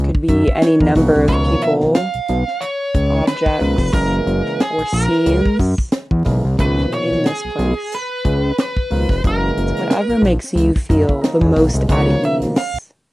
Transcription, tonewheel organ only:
0.29 E5
0.63 C#5
0.81 A#4
0.95 C#3 E3 G#3 A#3 F#4
1.28 B2 D#3 F3 A#3
3.60 B2 D#3 F3 A#3
3.93 C#3 E3 G#3 A#3
6.25 C#3 E3 G#3 A#3
6.57 B2 D#3 F3 A3
6.65 A#2
8.91 B2 D#3 F3 A#3
9.24 C#3 E3 G#3 A#3
10.89 A#3 D#4
11.08 A#3 E4
11.22 A#3 D#4
11.41 G#3 C#4
11.55 E3 A#3
11.73 D#3 G#3
11.88 B2 D#3 F3 G#3
11.95 A#3

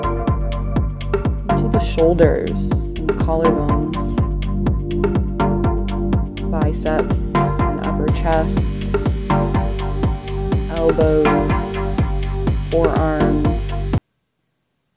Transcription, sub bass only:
0.03 G1
0.28 G1
1.49 G1
2.96 F1
3.57 G1
4.18 G1
5.40 G1
6.86 F1
7.48 G1
8.08 G1
9.30 G1
10.76 F1
11.38 G1
11.98 G1
13.20 G1

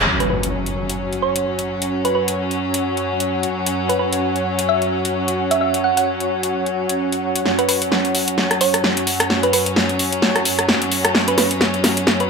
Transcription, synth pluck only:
0.20 B4
0.30 B4
1.22 C#5
2.05 B4
2.15 B4
3.89 B4
3.99 B4
4.69 E5
5.51 E5
5.61 E5
5.84 F#5
5.97 F#5
7.59 B4
7.69 B4
8.61 C#5
9.43 B4
9.53 B4
11.28 B4
11.38 B4
12.20 B4

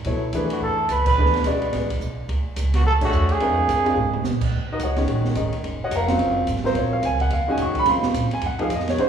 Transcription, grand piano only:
0.06 F#3 B3 E4 A4 C#5
0.34 E3 A3 D4 G#4 B4
1.18 E3 A3 D4 G#4 B4
1.46 C#3 G#3 F#4 B4 D5
3.01 A3 D4 G#4 C#5 E5
3.40 G#3 C4 D4 F4 A#4
3.84 G#3 C4 D4 F4 G#4
4.72 D#4 F#4 A#4 D#5
4.83 F#4 C#5 D#5 F#5
4.98 D#3 G#3 C#4 F#4
5.36 D#3 G#3 C#4 D#4
5.84 F#4 C#5 D#5 F#5
5.95 A#4 F5 F#5 A#5
6.09 C#3 F#3 C4 F4
6.64 F#3 C4 F4 A#4 C5
6.78 C#5
6.93 F5
7.05 G#5
7.21 F#5
7.33 F5
7.48 D#3 G#3 C#4 F#4 G#5
7.62 C#6
7.79 B5
7.87 C#3 F#3 C4 F4 C6
8.33 G#5
8.46 F#5
8.59 F3 A#3 D#4 G#4 F5
8.75 D#5
8.90 C#5
8.98 D#3 G#3 C#4 F#4 C5

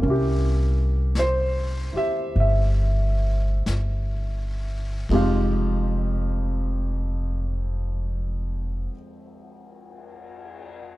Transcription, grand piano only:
0.00 A#3 C#4
0.06 E4 G4
1.19 C5
1.93 E4 G4
1.97 E5
2.40 E5
5.11 F2 F3 G#3 D#4 G4
5.15 F5

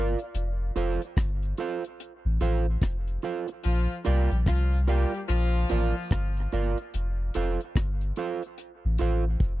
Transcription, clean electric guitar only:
Already playing: F4 A#4 D5 F5
0.76 F4 A4 C5 F5
1.58 F4 A4 C5 F5
2.41 F4 A4 C5 F5
3.23 F4 A4 C5 F5
3.49 muted clean electric guitar stroke
4.05 F4 A#4 D5 F5
4.87 F4 A#4 D5 F5
5.70 F4 A#4 D5 F5
6.53 F4 A#4 D5 F5
7.35 F4 A4 C5 F5
8.17 F4 A4 C5 F5
8.99 F4 A4 C5 F5

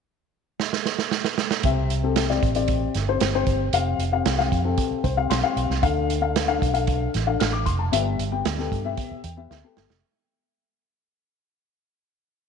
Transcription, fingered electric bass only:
1.64 C2
2.43 A1
2.95 G1
3.21 G1
3.47 G1
3.73 F1
3.98 F1
4.25 C2
4.52 F2
4.91 muted fingered electric bass stroke
5.04 C2
5.30 B1
5.56 B1
5.70 C2
5.83 D2
6.62 B1
7.15 A1
7.41 A1
7.67 F1
7.93 G1
8.19 G1
8.45 D2
8.72 G2
9.11 muted fingered electric bass stroke
9.24 E2
9.51 D2
9.77 G1
9.90 F1

